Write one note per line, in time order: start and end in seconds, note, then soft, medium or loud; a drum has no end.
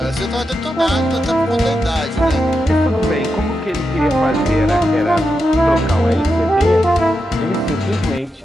0.00 0.15 C2 medium
0.00 8.18 C4 medium
0.00 2.64 G4 medium
0.00 2.64 A#4 medium
0.00 2.64 E5 medium
0.16 0.51 D2 medium
0.16 0.40 C3 medium
0.16 0.40 G3 medium
0.16 0.41 A#3 medium
0.16 0.41 E4 medium
0.16 kick soft
0.16 hi-hat pedal medium
0.16 ride medium
0.39 ride soft
0.51 0.87 E2 medium
0.51 0.75 C3 medium
0.51 0.76 G3 medium
0.51 0.76 A#3 medium
0.51 0.77 E4 medium
0.51 kick soft
0.51 ride medium
0.78 0.93 E4 loud
0.88 1.23 F2 loud
0.88 1.12 C3 medium
0.88 1.08 G3 medium
0.88 1.12 G3 medium
0.88 1.08 A#3 medium
0.88 1.12 A#3 medium
0.88 1.08 C4 medium
0.88 1.28 C4 medium
0.88 1.09 D4 medium
0.88 1.12 E4 medium
0.88 1.09 E4 medium
0.88 kick soft
0.88 hi-hat pedal medium
0.88 ride medium
1.10 ride soft
1.23 1.58 G2 medium
1.23 1.47 C3 soft
1.23 1.48 G3 soft
1.23 1.48 A#3 soft
1.23 1.48 E4 medium
1.23 1.47 E4 loud
1.23 kick soft
1.23 ride medium
1.47 1.92 A#3 medium
1.59 1.94 A2 medium
1.59 1.83 C3 medium
1.59 1.83 G3 medium
1.59 1.83 A#3 medium
1.59 1.83 E4 medium
1.59 kick soft
1.59 snare soft
1.59 hi-hat pedal medium
1.59 ride medium
1.82 kick medium
1.82 ride soft
1.95 2.30 G2 medium
1.95 2.19 C3 soft
1.95 2.19 G3 medium
1.95 2.20 A#3 medium
1.95 2.20 E4 medium
1.95 kick soft
1.95 snare soft
1.95 ride medium
2.16 2.63 G3 medium
2.16 2.63 A#3 medium
2.16 2.64 C4 medium
2.16 2.64 D4 medium
2.16 2.64 E4 medium
2.16 2.36 E4 loud
2.16 kick medium
2.30 2.65 E2 medium
2.30 2.55 C3 medium
2.30 2.55 G3 medium
2.30 2.55 A#3 medium
2.30 2.55 E4 medium
2.30 kick soft
2.30 hi-hat pedal medium
2.30 ride medium
2.34 2.68 C4 medium
2.52 ride medium
2.66 3.01 F2 medium
2.66 2.90 F2 soft
2.66 2.91 D#3 medium
2.66 2.91 A3 soft
2.66 2.91 C4 medium
2.66 2.89 D#4 loud
2.66 5.36 F4 medium
2.66 4.08 A4 medium
2.66 5.36 D#5 medium
2.66 kick soft
2.66 ride medium
2.90 3.35 A3 medium
3.01 3.37 D#2 medium
3.01 3.26 F2 medium
3.01 3.26 D#3 medium
3.01 3.56 G3 medium
3.01 3.56 A3 medium
3.01 3.26 A3 medium
3.01 3.56 C4 medium
3.01 3.26 C4 medium
3.01 3.56 D#4 medium
3.01 3.57 F4 medium
3.01 kick soft
3.01 hi-hat pedal medium
3.01 ride medium
3.24 ride medium
3.37 3.73 D2 medium
3.37 3.61 F2 medium
3.37 3.61 D#3 medium
3.37 3.62 A3 medium
3.37 3.62 C4 medium
3.37 kick soft
3.74 4.08 C2 medium
3.74 3.98 F2 medium
3.74 3.98 D#3 medium
3.74 3.98 A3 medium
3.74 3.98 C4 medium
3.74 kick soft
3.74 hi-hat pedal medium
3.74 ride medium
3.97 4.13 D4 loud
4.09 4.44 F1 medium
4.09 4.33 F2 soft
4.09 4.33 D#3 medium
4.09 4.34 G#3 medium
4.09 4.34 C4 soft
4.09 4.32 C4 loud
4.09 5.36 G#4 medium
4.09 kick soft
4.09 ride medium
4.31 4.43 G3 medium
4.31 4.44 G#3 medium
4.31 4.44 C4 medium
4.31 4.48 D4 medium
4.31 4.44 D#4 medium
4.31 4.44 F4 medium
4.31 snare soft
4.44 4.80 G1 loud
4.44 4.68 F2 medium
4.44 4.69 D#3 medium
4.44 4.69 G#3 medium
4.44 4.69 C4 medium
4.44 4.70 D#4 medium
4.44 kick soft
4.44 hi-hat pedal soft
4.44 ride medium
4.68 4.85 F4 loud
4.68 snare soft
4.68 ride soft
4.81 5.16 G#1 medium
4.81 5.05 F2 soft
4.81 5.05 D#3 medium
4.81 5.06 G#3 soft
4.81 5.06 C4 medium
4.81 5.04 D#4 medium
4.81 kick soft
4.81 ride medium
5.07 5.22 F4 loud
5.16 5.37 A#1 medium
5.16 5.40 F2 medium
5.16 5.40 D#3 medium
5.16 5.40 G#3 medium
5.16 5.41 C4 medium
5.16 kick soft
5.16 hi-hat pedal medium
5.16 ride medium
5.20 5.40 D4 medium
5.39 5.58 D#4 loud
5.39 muted upright bass stroke soft
5.39 ride medium
5.52 5.87 C2 medium
5.52 5.76 C3 soft
5.52 5.76 G3 medium
5.52 5.77 A#3 medium
5.52 5.77 E4 medium
5.52 8.18 G4 medium
5.52 8.18 A#4 medium
5.52 8.18 E5 medium
5.52 kick soft
5.52 ride medium
5.56 5.77 E4 loud
5.73 5.86 G3 medium
5.73 5.87 A#3 medium
5.73 5.87 C4 medium
5.73 5.87 D4 medium
5.73 5.87 E4 medium
5.73 snare medium
5.79 5.95 G3 medium
5.89 6.23 F2 medium
5.89 6.12 C3 medium
5.89 6.13 G3 medium
5.89 6.13 A#3 medium
5.89 6.13 E4 medium
5.89 kick soft
5.89 hi-hat pedal medium
5.89 ride medium
5.95 6.16 A#3 medium
6.12 6.31 D4 medium
6.12 ride soft
6.24 6.59 E2 medium
6.24 6.48 C3 medium
6.24 6.48 G3 medium
6.24 6.48 A#3 medium
6.24 6.49 E4 medium
6.24 kick soft
6.24 ride medium
6.30 6.50 E4 medium
6.49 6.65 G4 loud
6.60 6.94 F2 medium
6.60 6.84 C3 medium
6.60 6.84 G3 medium
6.60 6.84 A#3 medium
6.60 6.84 E4 medium
6.60 6.84 A4 loud
6.60 kick soft
6.60 hi-hat pedal medium
6.60 ride medium
6.83 6.95 F4 loud
6.83 ride medium
6.96 7.30 G2 medium
6.96 7.20 C3 soft
6.96 7.20 G3 soft
6.96 7.20 A#3 medium
6.96 7.20 E4 medium
6.96 7.11 E4 loud
6.96 kick soft
6.96 ride medium
7.31 7.66 A#2 medium
7.31 7.55 C3 medium
7.31 7.55 G3 medium
7.31 7.55 A#3 medium
7.31 7.55 E4 medium
7.31 kick soft
7.31 hi-hat pedal medium
7.31 ride medium
7.53 7.65 G3 medium
7.53 7.65 A#3 medium
7.53 7.65 C4 medium
7.53 7.65 D4 medium
7.53 7.66 E4 medium
7.53 ride soft
7.67 8.01 G2 medium
7.67 7.90 C3 medium
7.67 7.91 G3 medium
7.67 7.91 A#3 medium
7.67 7.91 E4 medium
7.67 kick soft
7.67 ride medium
7.79 snare soft
7.91 snare soft
8.01 8.18 E2 loud
8.01 8.18 C3 medium
8.01 8.18 G3 medium
8.01 8.18 A#3 medium
8.01 8.18 E4 medium
8.01 kick soft
8.01 hi-hat pedal medium
8.01 ride medium